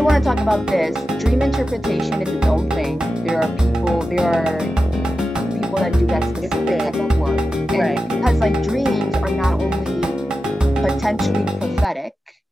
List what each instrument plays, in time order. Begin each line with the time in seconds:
Already playing: nylon-string guitar C4 D#4 G4
0.08 tuba G#2, nylon-string guitar D#3, pandeiro, tamborim, shaker, surdo
0.24 nylon-string guitar C4 D#4 G4, pandeiro, shaker
0.37 pandeiro, tamborim
0.51 tuba G#2, nylon-string guitar C4 F4 G#4, pandeiro, shaker
0.67 tuba C#2, nylon-string guitar C#3, pandeiro, tamborim, shaker, surdo
0.83 pandeiro, shaker
0.96 pandeiro, tamborim
1.09 tuba G#1, nylon-string guitar C4 F4 G#4, pandeiro, tamborim, shaker
1.25 nylon-string guitar G#2, tuba C#3, pandeiro, shaker, surdo
1.41 nylon-string guitar C4 F4 G#4, pandeiro, tamborim, shaker
1.54 pandeiro, tamborim
1.67 tuba A#1, pandeiro, shaker
1.84 tuba D#2, nylon-string guitar D#3 A#3 C#4 G#4, pandeiro, tamborim, shaker, surdo
2.00 pandeiro, tamborim, shaker
2.12 pandeiro, tamborim
2.26 tuba D#2, nylon-string guitar A#3 C#4 G#4, pandeiro, shaker
2.42 tuba D#2, nylon-string guitar A#2, pandeiro, tamborim, shaker, surdo
2.58 pandeiro, shaker
2.71 nylon-string guitar A#3 C#4 G#4, pandeiro, tamborim
2.84 tuba D#3, pandeiro, shaker
3.01 tuba A#1, nylon-string guitar A#2 G#3 C#4 F4, pandeiro, tamborim, shaker, surdo
3.16 pandeiro, shaker
3.28 pandeiro, tamborim
3.42 tuba F2, nylon-string guitar G#3 C#4 F4, pandeiro, tamborim, shaker
3.59 nylon-string guitar F2, tuba A#2, pandeiro, shaker, surdo
3.75 pandeiro, tamborim, shaker
3.87 nylon-string guitar G#3 C#4 F4, pandeiro, tamborim
4.01 tuba A#1, pandeiro, shaker
4.17 tuba F1, nylon-string guitar F2 D#3 G#3 C4, pandeiro, tamborim, shaker, surdo
4.33 pandeiro, tamborim, shaker
4.46 pandeiro, tamborim, shaker
4.60 tuba F1, nylon-string guitar D#3 G#3 C4, pandeiro, shaker
4.76 tuba F1, nylon-string guitar C3, pandeiro, tamborim, shaker, surdo
4.92 nylon-string guitar D#3 G#3 C4, pandeiro, shaker
5.05 pandeiro, tamborim, shaker
5.18 nylon-string guitar G#3 C#4 F4, pandeiro, shaker
5.34 tuba A#1, nylon-string guitar A#2, pandeiro, tamborim, shaker, surdo
5.51 pandeiro, shaker
5.63 pandeiro, tamborim
5.77 tuba F2, nylon-string guitar G#3 C#4 F4, pandeiro, tamborim, shaker
5.93 nylon-string guitar F2, tuba A#2, pandeiro, shaker, surdo
6.08 nylon-string guitar G#3 C#4 F4, pandeiro, tamborim, shaker
6.22 pandeiro, tamborim, shaker
6.35 tuba A#1, pandeiro, shaker
6.52 tuba D#2, nylon-string guitar D#3 A#3 C#4 G4, pandeiro, tamborim, shaker, surdo
6.67 pandeiro, tamborim, shaker
6.80 pandeiro, tamborim, shaker
6.93 tuba D#2, nylon-string guitar A#3 C#4 G4, pandeiro, shaker
7.10 tuba D#2, nylon-string guitar A#2, pandeiro, tamborim, shaker, surdo
7.25 nylon-string guitar A#3 C#4 G4, pandeiro, shaker
7.38 pandeiro, tamborim, shaker
7.52 tuba D#3, nylon-string guitar A#3 C#4 G4, pandeiro, shaker
7.68 tuba A#1, nylon-string guitar D#3 A#3 C#4 G4, pandeiro, tamborim, shaker, surdo
7.84 pandeiro, shaker
7.97 pandeiro, tamborim, shaker
8.10 tuba A#1, nylon-string guitar A#3 C#4 G4, pandeiro, tamborim, shaker
8.26 nylon-string guitar A#2, tuba D#3, pandeiro, shaker, surdo
8.42 nylon-string guitar A#3 C#4 G4, pandeiro, tamborim, shaker
8.54 pandeiro, tamborim
8.69 tuba A1, pandeiro, shaker
8.85 tuba G#1, nylon-string guitar G#3 C4 D#4 G4, pandeiro, tamborim, shaker, surdo
9.01 pandeiro, tamborim, shaker
9.14 pandeiro, tamborim, shaker, surdo
9.27 tuba G#1, nylon-string guitar C4 D#4 G4, pandeiro, shaker
9.44 tuba G#1, nylon-string guitar D#3, pandeiro, tamborim, shaker, surdo
9.59 nylon-string guitar C4 D#4 G4, pandeiro, shaker
9.72 pandeiro, tamborim, shaker
9.86 tuba C2, nylon-string guitar C4 F4 G#4, pandeiro, shaker
10.03 tuba C#2, nylon-string guitar C#3, pandeiro, tamborim, shaker, surdo
10.18 pandeiro, shaker
10.31 pandeiro, tamborim, shaker
10.44 tuba G#1, nylon-string guitar C4 F4 G#4, pandeiro, tamborim, shaker
10.61 nylon-string guitar G#2, tuba C#3, pandeiro, shaker, surdo
10.76 nylon-string guitar C4 F4 G#4, pandeiro, tamborim, shaker
10.89 pandeiro, tamborim, shaker
11.02 tuba C#2, pandeiro, shaker
11.19 tuba G1, nylon-string guitar G2 F3 B3 D4, pandeiro, tamborim, shaker, surdo
11.35 pandeiro, tamborim, shaker
11.47 pandeiro, tamborim
11.61 tuba G1, nylon-string guitar F3 B3 D4, pandeiro, shaker
11.78 tuba G1, nylon-string guitar D3, pandeiro, tamborim, shaker, surdo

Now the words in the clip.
want to talk about this. Dream interpretation, it's its own thing. There are people, there are people that do that specific type of work. And right. because like dreams are not only potentially prophetic,